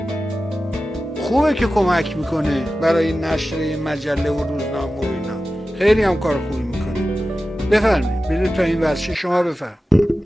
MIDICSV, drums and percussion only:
0, 0, Header, 1, 2, 480
1, 0, Start_track
1, 0, Key_signature, 1, "minor"
1, 0, Tempo, 429492
1, 1770, Time_signature, 4, 2, 24, 8
1, 10223, End_track
2, 0, Start_track
2, 0, Title_t, "Drums"
2, 85, Note_on_c, 9, 82, 26
2, 93, Note_on_c, 9, 37, 57
2, 93, Note_on_c, 9, 42, 41
2, 197, Note_off_c, 9, 82, 0
2, 205, Note_off_c, 9, 37, 0
2, 205, Note_off_c, 9, 42, 0
2, 327, Note_on_c, 9, 82, 61
2, 336, Note_on_c, 9, 42, 45
2, 439, Note_off_c, 9, 82, 0
2, 448, Note_off_c, 9, 42, 0
2, 563, Note_on_c, 9, 82, 24
2, 575, Note_on_c, 9, 42, 42
2, 674, Note_off_c, 9, 82, 0
2, 687, Note_off_c, 9, 42, 0
2, 806, Note_on_c, 9, 82, 67
2, 814, Note_on_c, 9, 36, 57
2, 820, Note_on_c, 9, 37, 59
2, 820, Note_on_c, 9, 42, 58
2, 918, Note_off_c, 9, 82, 0
2, 926, Note_off_c, 9, 36, 0
2, 932, Note_off_c, 9, 37, 0
2, 932, Note_off_c, 9, 42, 0
2, 1050, Note_on_c, 9, 82, 27
2, 1055, Note_on_c, 9, 42, 44
2, 1161, Note_off_c, 9, 82, 0
2, 1167, Note_off_c, 9, 42, 0
2, 1287, Note_on_c, 9, 82, 67
2, 1295, Note_on_c, 9, 42, 43
2, 1399, Note_off_c, 9, 82, 0
2, 1407, Note_off_c, 9, 42, 0
2, 1527, Note_on_c, 9, 82, 28
2, 1534, Note_on_c, 9, 36, 52
2, 1541, Note_on_c, 9, 42, 41
2, 1638, Note_off_c, 9, 82, 0
2, 1645, Note_off_c, 9, 36, 0
2, 1652, Note_off_c, 9, 42, 0
2, 1763, Note_on_c, 9, 82, 63
2, 1774, Note_on_c, 9, 36, 56
2, 1779, Note_on_c, 9, 37, 56
2, 1779, Note_on_c, 9, 42, 59
2, 1875, Note_off_c, 9, 82, 0
2, 1885, Note_off_c, 9, 36, 0
2, 1891, Note_off_c, 9, 37, 0
2, 1891, Note_off_c, 9, 42, 0
2, 2003, Note_on_c, 9, 82, 24
2, 2018, Note_on_c, 9, 42, 38
2, 2114, Note_off_c, 9, 82, 0
2, 2129, Note_off_c, 9, 42, 0
2, 2246, Note_on_c, 9, 82, 61
2, 2256, Note_on_c, 9, 42, 39
2, 2357, Note_off_c, 9, 82, 0
2, 2368, Note_off_c, 9, 42, 0
2, 2482, Note_on_c, 9, 82, 23
2, 2492, Note_on_c, 9, 36, 46
2, 2494, Note_on_c, 9, 42, 35
2, 2594, Note_off_c, 9, 82, 0
2, 2604, Note_off_c, 9, 36, 0
2, 2606, Note_off_c, 9, 42, 0
2, 2716, Note_on_c, 9, 82, 68
2, 2732, Note_on_c, 9, 36, 62
2, 2732, Note_on_c, 9, 37, 53
2, 2732, Note_on_c, 9, 42, 53
2, 2827, Note_off_c, 9, 82, 0
2, 2844, Note_off_c, 9, 36, 0
2, 2844, Note_off_c, 9, 37, 0
2, 2844, Note_off_c, 9, 42, 0
2, 2963, Note_on_c, 9, 82, 25
2, 2973, Note_on_c, 9, 42, 38
2, 3075, Note_off_c, 9, 82, 0
2, 3085, Note_off_c, 9, 42, 0
2, 3206, Note_on_c, 9, 82, 64
2, 3210, Note_on_c, 9, 37, 60
2, 3210, Note_on_c, 9, 42, 40
2, 3318, Note_off_c, 9, 82, 0
2, 3322, Note_off_c, 9, 37, 0
2, 3322, Note_off_c, 9, 42, 0
2, 3451, Note_on_c, 9, 42, 36
2, 3451, Note_on_c, 9, 82, 28
2, 3452, Note_on_c, 9, 36, 52
2, 3562, Note_off_c, 9, 42, 0
2, 3563, Note_off_c, 9, 82, 0
2, 3564, Note_off_c, 9, 36, 0
2, 3689, Note_on_c, 9, 82, 62
2, 3693, Note_on_c, 9, 36, 55
2, 3693, Note_on_c, 9, 42, 53
2, 3801, Note_off_c, 9, 82, 0
2, 3804, Note_off_c, 9, 42, 0
2, 3805, Note_off_c, 9, 36, 0
2, 3931, Note_on_c, 9, 82, 27
2, 3937, Note_on_c, 9, 37, 52
2, 3937, Note_on_c, 9, 42, 41
2, 4043, Note_off_c, 9, 82, 0
2, 4049, Note_off_c, 9, 37, 0
2, 4049, Note_off_c, 9, 42, 0
2, 4166, Note_on_c, 9, 82, 62
2, 4176, Note_on_c, 9, 42, 41
2, 4278, Note_off_c, 9, 82, 0
2, 4288, Note_off_c, 9, 42, 0
2, 4409, Note_on_c, 9, 82, 24
2, 4415, Note_on_c, 9, 42, 44
2, 4521, Note_off_c, 9, 82, 0
2, 4527, Note_off_c, 9, 42, 0
2, 4650, Note_on_c, 9, 82, 66
2, 4654, Note_on_c, 9, 36, 61
2, 4658, Note_on_c, 9, 37, 58
2, 4658, Note_on_c, 9, 42, 63
2, 4761, Note_off_c, 9, 82, 0
2, 4766, Note_off_c, 9, 36, 0
2, 4770, Note_off_c, 9, 37, 0
2, 4770, Note_off_c, 9, 42, 0
2, 4885, Note_on_c, 9, 82, 27
2, 4895, Note_on_c, 9, 42, 44
2, 4997, Note_off_c, 9, 82, 0
2, 5007, Note_off_c, 9, 42, 0
2, 5131, Note_on_c, 9, 82, 62
2, 5132, Note_on_c, 9, 42, 45
2, 5243, Note_off_c, 9, 82, 0
2, 5244, Note_off_c, 9, 42, 0
2, 5371, Note_on_c, 9, 42, 39
2, 5373, Note_on_c, 9, 36, 50
2, 5375, Note_on_c, 9, 82, 29
2, 5483, Note_off_c, 9, 42, 0
2, 5484, Note_off_c, 9, 36, 0
2, 5487, Note_off_c, 9, 82, 0
2, 5612, Note_on_c, 9, 36, 53
2, 5612, Note_on_c, 9, 37, 59
2, 5612, Note_on_c, 9, 42, 52
2, 5614, Note_on_c, 9, 82, 58
2, 5723, Note_off_c, 9, 36, 0
2, 5724, Note_off_c, 9, 37, 0
2, 5724, Note_off_c, 9, 42, 0
2, 5726, Note_off_c, 9, 82, 0
2, 5851, Note_on_c, 9, 42, 40
2, 5860, Note_on_c, 9, 82, 25
2, 5963, Note_off_c, 9, 42, 0
2, 5971, Note_off_c, 9, 82, 0
2, 6090, Note_on_c, 9, 42, 41
2, 6095, Note_on_c, 9, 82, 62
2, 6202, Note_off_c, 9, 42, 0
2, 6207, Note_off_c, 9, 82, 0
2, 6333, Note_on_c, 9, 82, 25
2, 6335, Note_on_c, 9, 42, 41
2, 6445, Note_off_c, 9, 82, 0
2, 6446, Note_off_c, 9, 42, 0
2, 6565, Note_on_c, 9, 82, 61
2, 6569, Note_on_c, 9, 37, 57
2, 6569, Note_on_c, 9, 42, 55
2, 6570, Note_on_c, 9, 36, 60
2, 6677, Note_off_c, 9, 82, 0
2, 6680, Note_off_c, 9, 37, 0
2, 6680, Note_off_c, 9, 42, 0
2, 6682, Note_off_c, 9, 36, 0
2, 6807, Note_on_c, 9, 82, 28
2, 6811, Note_on_c, 9, 42, 42
2, 6919, Note_off_c, 9, 82, 0
2, 6923, Note_off_c, 9, 42, 0
2, 7043, Note_on_c, 9, 82, 65
2, 7044, Note_on_c, 9, 37, 58
2, 7044, Note_on_c, 9, 42, 39
2, 7154, Note_off_c, 9, 82, 0
2, 7156, Note_off_c, 9, 37, 0
2, 7156, Note_off_c, 9, 42, 0
2, 7282, Note_on_c, 9, 82, 28
2, 7287, Note_on_c, 9, 36, 55
2, 7289, Note_on_c, 9, 42, 41
2, 7394, Note_off_c, 9, 82, 0
2, 7399, Note_off_c, 9, 36, 0
2, 7400, Note_off_c, 9, 42, 0
2, 7518, Note_on_c, 9, 82, 63
2, 7525, Note_on_c, 9, 42, 49
2, 7527, Note_on_c, 9, 36, 56
2, 7630, Note_off_c, 9, 82, 0
2, 7637, Note_off_c, 9, 42, 0
2, 7639, Note_off_c, 9, 36, 0
2, 7765, Note_on_c, 9, 82, 25
2, 7770, Note_on_c, 9, 37, 59
2, 7770, Note_on_c, 9, 42, 39
2, 7877, Note_off_c, 9, 82, 0
2, 7882, Note_off_c, 9, 37, 0
2, 7882, Note_off_c, 9, 42, 0
2, 7998, Note_on_c, 9, 82, 64
2, 8011, Note_on_c, 9, 42, 37
2, 8110, Note_off_c, 9, 82, 0
2, 8122, Note_off_c, 9, 42, 0
2, 8243, Note_on_c, 9, 82, 26
2, 8249, Note_on_c, 9, 42, 45
2, 8355, Note_off_c, 9, 82, 0
2, 8361, Note_off_c, 9, 42, 0
2, 8483, Note_on_c, 9, 82, 69
2, 8485, Note_on_c, 9, 36, 59
2, 8486, Note_on_c, 9, 37, 56
2, 8486, Note_on_c, 9, 42, 58
2, 8595, Note_off_c, 9, 82, 0
2, 8597, Note_off_c, 9, 36, 0
2, 8597, Note_off_c, 9, 37, 0
2, 8597, Note_off_c, 9, 42, 0
2, 8726, Note_on_c, 9, 82, 27
2, 8727, Note_on_c, 9, 42, 44
2, 8838, Note_off_c, 9, 82, 0
2, 8839, Note_off_c, 9, 42, 0
2, 8963, Note_on_c, 9, 82, 71
2, 8965, Note_on_c, 9, 42, 45
2, 9075, Note_off_c, 9, 82, 0
2, 9076, Note_off_c, 9, 42, 0
2, 9203, Note_on_c, 9, 36, 50
2, 9203, Note_on_c, 9, 42, 42
2, 9211, Note_on_c, 9, 82, 29
2, 9314, Note_off_c, 9, 42, 0
2, 9315, Note_off_c, 9, 36, 0
2, 9323, Note_off_c, 9, 82, 0
2, 9440, Note_on_c, 9, 37, 56
2, 9440, Note_on_c, 9, 42, 53
2, 9442, Note_on_c, 9, 36, 54
2, 9447, Note_on_c, 9, 82, 66
2, 9552, Note_off_c, 9, 37, 0
2, 9552, Note_off_c, 9, 42, 0
2, 9554, Note_off_c, 9, 36, 0
2, 9559, Note_off_c, 9, 82, 0
2, 9678, Note_on_c, 9, 42, 38
2, 9686, Note_on_c, 9, 82, 24
2, 9790, Note_off_c, 9, 42, 0
2, 9798, Note_off_c, 9, 82, 0
2, 9923, Note_on_c, 9, 42, 45
2, 9924, Note_on_c, 9, 82, 60
2, 10034, Note_off_c, 9, 42, 0
2, 10036, Note_off_c, 9, 82, 0
2, 10162, Note_on_c, 9, 42, 43
2, 10164, Note_on_c, 9, 36, 53
2, 10165, Note_on_c, 9, 82, 23
2, 10223, Note_off_c, 9, 36, 0
2, 10223, Note_off_c, 9, 42, 0
2, 10223, Note_off_c, 9, 82, 0
2, 10223, End_track
0, 0, End_of_file